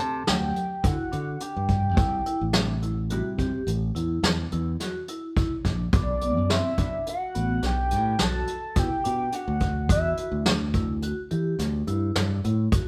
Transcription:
0.00 0.22 C3 medium
0.00 0.30 A5 loud
0.27 0.51 D2 medium
0.27 0.56 F#3 medium
0.27 0.88 G5 medium
0.27 snare medium
0.27 closed hi-hat medium
0.56 closed hi-hat soft
0.84 0.96 D3 medium
0.84 0.98 E4 medium
0.84 1.44 F#5 medium
0.84 kick medium
0.84 closed hi-hat medium
1.12 1.36 D3 medium
1.12 1.26 D4 medium
1.12 closed hi-hat medium
1.40 1.70 D4 medium
1.40 3.11 G5 medium
1.40 closed hi-hat medium
1.57 1.67 G2 medium
1.68 1.97 G2 medium
1.68 kick medium
1.68 closed hi-hat soft
1.97 2.20 C2 medium
1.97 2.12 E4 medium
1.97 kick loud
1.97 closed hi-hat medium
2.26 2.41 E4 medium
2.26 closed hi-hat medium
2.41 3.21 A1 medium
2.53 2.74 C3 medium
2.53 2.74 G3 medium
2.53 2.69 D4 medium
2.53 2.74 E4 medium
2.53 snare medium
2.53 closed hi-hat medium
2.82 2.97 E4 medium
2.82 closed hi-hat soft
3.10 3.51 C3 medium
3.10 3.51 G3 medium
3.10 3.51 E4 medium
3.10 3.25 F#4 medium
3.10 closed hi-hat medium
3.38 3.61 C3 medium
3.38 3.67 G4 medium
3.38 kick medium
3.38 closed hi-hat medium
3.67 3.90 A1 medium
3.67 closed hi-hat medium
3.95 4.18 E2 medium
3.95 4.24 E4 medium
3.95 closed hi-hat medium
4.23 4.46 E2 medium
4.23 snare loud
4.23 closed hi-hat medium
4.52 4.75 E2 medium
4.52 4.67 E4 medium
4.52 closed hi-hat soft
4.80 4.95 F#4 medium
4.80 snare soft
4.80 closed hi-hat medium
5.08 5.23 E4 medium
5.08 closed hi-hat medium
5.36 5.51 E4 medium
5.36 kick medium
5.36 closed hi-hat medium
5.65 5.88 A#1 medium
5.65 5.80 D4 medium
5.65 kick medium
5.65 snare soft
5.65 closed hi-hat soft
5.93 6.36 B1 medium
5.93 6.13 B2 medium
5.93 6.14 F#3 medium
5.93 6.08 D4 medium
5.93 6.14 D4 medium
5.93 6.53 D5 medium
5.93 kick loud
5.93 closed hi-hat medium
6.21 6.37 B3 medium
6.21 closed hi-hat medium
6.36 6.59 F#2 medium
6.50 6.64 C4 medium
6.50 7.07 E5 medium
6.50 snare medium
6.50 closed hi-hat medium
6.78 6.98 B2 medium
6.78 6.99 F#3 medium
6.78 7.07 D4 medium
6.78 6.98 D4 soft
6.78 kick medium
6.78 closed hi-hat medium
7.07 7.67 F#5 medium
7.07 closed hi-hat medium
7.35 7.58 A1 medium
7.35 7.49 B3 medium
7.35 closed hi-hat medium
7.62 7.94 B1 medium
7.62 7.91 D4 medium
7.62 8.24 G5 loud
7.62 snare soft
7.62 closed hi-hat medium
7.91 8.15 A2 medium
7.91 closed hi-hat medium
8.19 8.43 B1 medium
8.19 8.48 F#4 medium
8.19 8.81 A5 loud
8.19 snare medium
8.19 closed hi-hat medium
8.47 closed hi-hat medium
8.76 8.88 B2 medium
8.76 8.90 E4 medium
8.76 9.36 G5 loud
8.76 kick medium
8.76 snare soft
8.76 closed hi-hat medium
9.04 9.28 B2 medium
9.04 9.19 D4 medium
9.04 closed hi-hat medium
9.32 9.62 D4 medium
9.32 9.90 F#5 medium
9.32 closed hi-hat medium
9.48 9.59 D2 medium
9.60 9.89 D2 medium
9.60 kick medium
9.60 closed hi-hat medium
9.89 10.12 E2 medium
9.89 10.05 F#4 medium
9.89 10.44 E5 medium
9.89 kick medium
9.89 closed hi-hat medium
10.17 10.33 F#4 medium
10.17 closed hi-hat soft
10.32 11.12 D2 medium
10.46 10.61 D4 medium
10.46 snare loud
10.46 closed hi-hat medium
10.73 10.89 E4 medium
10.73 kick medium
10.73 closed hi-hat soft
11.02 11.17 F#4 medium
11.02 closed hi-hat medium
11.31 11.54 E3 medium
11.31 11.60 G4 medium
11.31 closed hi-hat soft
11.59 11.82 D2 medium
11.59 snare soft
11.59 closed hi-hat medium
11.87 12.10 G2 medium
11.87 12.16 E4 medium
11.87 closed hi-hat medium
12.15 12.39 G2 medium
12.15 snare loud
12.15 closed hi-hat medium
12.44 12.67 A2 medium
12.44 12.59 E4 medium
12.44 closed hi-hat medium
12.72 12.88 F#4 medium
12.72 kick medium
12.72 closed hi-hat medium

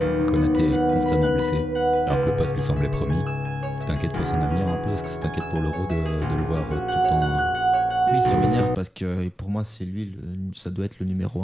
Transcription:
0.00 2.12 D#1 medium
0.00 2.13 D#2 medium
0.00 1.91 F#3 medium
0.00 0.34 B3 medium
0.00 0.53 B4 medium
0.00 2.11 D#5 medium
0.00 0.71 F#5 soft
0.00 1.04 B5 medium
0.00 2.11 D#6 medium
0.19 2.13 D#3 medium
0.36 2.12 B3 medium
0.55 0.88 B4 medium
0.72 1.74 F#5 medium
0.89 1.55 B4 medium
1.06 1.38 B5 medium
1.23 2.12 F#6 medium
1.39 2.12 B5 medium
1.56 1.92 B4 medium
1.75 2.12 F#5 medium
1.93 2.13 B4 medium
2.10 4.20 C#2 medium
2.26 4.19 G#2 medium
2.43 4.49 C#4 medium
2.59 3.95 G#4 medium
2.76 3.79 E5 medium
2.93 3.62 C#5 medium
3.10 3.44 G#5 medium
3.26 5.39 E6 medium
3.45 5.21 G#5 medium
3.63 5.03 C#5 medium
3.81 4.86 E5 medium
3.96 4.66 G#4 medium
4.14 6.23 E1 medium
4.14 6.24 E2 medium
4.33 6.24 E3 medium
4.50 6.54 C#4 medium
4.67 6.04 G#4 medium
4.87 5.88 E5 medium
5.04 5.72 C#5 medium
5.22 5.54 G#5 medium
5.40 6.26 E6 medium
5.55 6.25 G#5 medium
5.73 7.03 C#5 medium
5.90 6.25 E5 medium
6.05 6.25 G#4 medium
6.21 8.27 A#1 loud
6.38 8.27 A#2 medium
6.55 8.27 C#4 medium
6.71 8.06 F#4 medium
6.88 7.21 F#5 medium
7.04 7.72 C#5 medium
7.22 7.53 F#5 medium
7.38 8.27 F#6 loud
7.55 7.89 F#5 medium
7.73 8.27 C#5 medium
7.90 8.27 F#5 medium
8.07 8.27 F#4 medium
8.25 8.75 B1 loud
8.42 8.75 B2 medium
8.59 8.75 D#4 medium

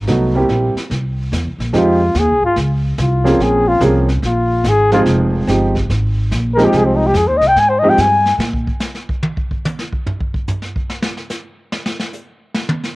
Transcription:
0.07 0.48 C2 medium
0.07 0.32 F#3 medium
0.07 0.32 A3 medium
0.07 0.33 B3 medium
0.07 0.33 D#4 medium
0.07 0.33 F#4 medium
0.07 brush sweep soft
0.07 kick soft
0.07 snare soft
0.35 0.71 G3 medium
0.35 0.72 A#3 soft
0.35 0.72 C4 medium
0.35 0.72 E4 soft
0.35 0.72 G4 medium
0.49 0.74 A#1 medium
0.49 kick soft
0.49 snare medium
0.49 hi-hat pedal soft
0.75 muted upright bass stroke soft
0.75 snare soft
0.90 1.31 C2 medium
0.90 brush sweep medium
0.90 kick soft
0.90 snare medium
1.32 1.46 E2 medium
1.32 kick soft
1.32 snare medium
1.32 hi-hat pedal medium
1.45 1.58 C2 medium
1.59 1.72 A#1 medium
1.59 snare soft
1.73 2.14 F2 medium
1.73 1.98 F3 medium
1.73 1.98 G#3 medium
1.73 1.98 C4 medium
1.73 1.99 D#4 medium
1.73 1.98 G4 medium
1.73 brush sweep soft
1.73 kick soft
1.73 snare soft
1.78 2.21 F4 medium
2.15 2.30 D#2 medium
2.15 kick soft
2.15 snare medium
2.15 hi-hat pedal soft
2.19 2.44 G#4 medium
2.28 2.42 C2 medium
2.42 2.55 G#1 medium
2.42 2.57 F4 medium
2.56 2.97 C#2 medium
2.56 brush sweep medium
2.56 kick soft
2.56 snare soft
2.98 3.38 C2 loud
2.98 kick soft
2.98 snare medium
2.98 hi-hat pedal medium
3.02 3.44 F4 medium
3.24 3.78 F3 medium
3.24 3.78 A#3 medium
3.24 3.79 C4 medium
3.24 3.78 C#4 medium
3.24 3.79 G#4 medium
3.24 snare soft
3.39 3.80 A#1 medium
3.39 3.69 G#4 medium
3.39 brush sweep medium
3.39 kick soft
3.39 snare soft
3.68 3.82 F4 medium
3.80 4.21 C2 loud
3.80 4.06 F3 medium
3.80 4.06 A#3 medium
3.80 4.06 C4 medium
3.80 4.07 C#4 medium
3.80 4.06 G#4 medium
3.80 kick soft
3.80 snare medium
3.80 hi-hat pedal medium
4.08 snare soft
4.22 4.63 A#1 medium
4.22 4.70 F4 medium
4.22 brush sweep medium
4.22 kick soft
4.22 snare soft
4.64 5.05 G#1 medium
4.64 kick soft
4.64 snare medium
4.64 hi-hat pedal medium
4.68 4.93 G#4 medium
4.92 5.45 F3 medium
4.92 5.45 G#3 medium
4.92 5.45 C4 medium
4.92 5.45 D#4 medium
4.92 5.02 F4 medium
4.92 5.46 G#4 medium
4.92 snare soft
5.06 5.46 F1 medium
5.06 brush sweep soft
5.06 kick soft
5.06 snare soft
5.47 5.88 G1 medium
5.47 5.73 F3 medium
5.47 5.73 G#3 soft
5.47 5.73 C4 medium
5.47 5.73 D#4 soft
5.47 5.73 G4 medium
5.47 kick soft
5.47 snare medium
5.47 hi-hat pedal medium
5.75 kick medium
5.75 snare soft
5.89 6.30 G#1 medium
5.89 brush sweep medium
5.89 kick soft
5.89 snare medium
6.31 6.72 A#1 medium
6.31 kick soft
6.31 snare medium
6.31 hi-hat pedal medium
6.54 7.11 F3 medium
6.54 7.11 G#3 medium
6.54 7.11 C4 medium
6.54 6.66 A#4 medium
6.58 7.12 D#4 medium
6.58 7.12 G4 medium
6.58 snare soft
6.64 6.78 G4 medium
6.72 7.13 C2 medium
6.72 brush sweep soft
6.72 kick soft
6.72 snare soft
6.77 6.87 G#4 medium
6.85 6.98 C4 medium
6.96 7.08 D#4 medium
7.07 7.18 G4 medium
7.14 7.27 F2 medium
7.14 7.29 G#4 medium
7.14 kick soft
7.14 snare medium
7.14 hi-hat pedal medium
7.27 7.40 D#2 medium
7.27 7.39 C5 medium
7.37 7.55 C2 medium
7.37 7.49 D#5 loud
7.42 snare soft
7.48 7.61 G5 loud
7.56 7.97 G#2 medium
7.56 7.71 G#5 loud
7.56 brush sweep medium
7.56 kick soft
7.56 snare medium
7.69 7.81 C5 medium
7.79 7.96 F3 medium
7.79 7.91 D#5 medium
7.83 7.96 G#3 medium
7.83 7.97 C4 medium
7.83 7.97 D#4 medium
7.83 7.97 G4 medium
7.90 8.02 G5 medium
7.98 8.37 G2 medium
7.98 8.34 G#5 medium
7.98 kick soft
7.98 snare medium
7.98 hi-hat pedal medium
8.26 snare soft
8.38 8.65 A#2 medium
8.38 snare medium
8.53 kick medium
8.67 kick medium
8.80 snare medium
8.80 hi-hat pedal medium
8.95 snare soft
9.09 kick medium
9.23 high tom medium
9.37 kick medium
9.51 kick medium
9.65 hi-hat pedal medium
9.65 high tom loud
9.79 snare soft
9.93 kick medium
10.06 floor tom medium
10.20 kick medium
10.34 kick medium
10.48 floor tom medium
10.48 hi-hat pedal medium
10.62 snare soft
10.76 kick medium
10.89 snare medium
11.02 snare loud
11.17 snare soft
11.30 snare medium
11.30 hi-hat pedal medium
11.72 snare loud
11.86 snare loud
11.99 snare medium
12.13 hi-hat pedal medium
12.54 snare loud
12.69 high tom loud
12.83 snare soft

